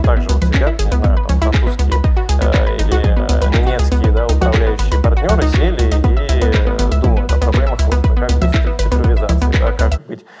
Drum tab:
HH |x-xxx-xxx-xxx-xx|x-xxx-xxx-xxx-xx|x-xxx-xxx-xxx-xx|x-xxx-xxx-xxx-xx|
CP |----x-------x---|----x-------x---|----x-------x---|----x-------x---|
CG |---O------O-----|--------O-------|---O------O-----|--------O-------|
BD |o---o---o---o---|o---o---o---o---|o---o---o---o---|o---o---o---o---|

HH |x-xxx-xxx-xxx-xx|
CP |----x-------x---|
CG |---O------O-----|
BD |o---o---o---o---|